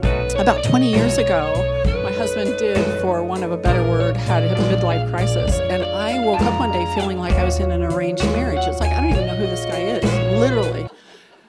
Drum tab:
HH |x-xx-xx-xx-x|x-xx-xx-xx-x|x-xx-xx-xx-x|
SD |---o-----o--|---o-----o--|---o-----o--|
BD |o-----o-----|o-----o-----|o-----o-----|